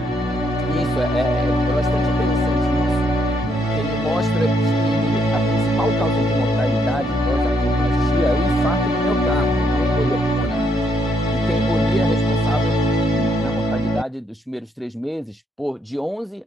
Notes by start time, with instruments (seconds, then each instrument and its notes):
0.02 double bass section B1, cello section B2, french horn section F#3 D4, viola section D4, violin section F#4 D5
3.53 double bass section A1, cello section A2, french horn section E3 C#4, viola section C#4, violin section A4 E5
7.03 double bass section B1, cello section B2, french horn section F#3 D4, viola section D4, violin section F#4 D5
10.54 double bass section A1, cello section A2, french horn section E3 C#4, viola section C#4, violin section A4 E5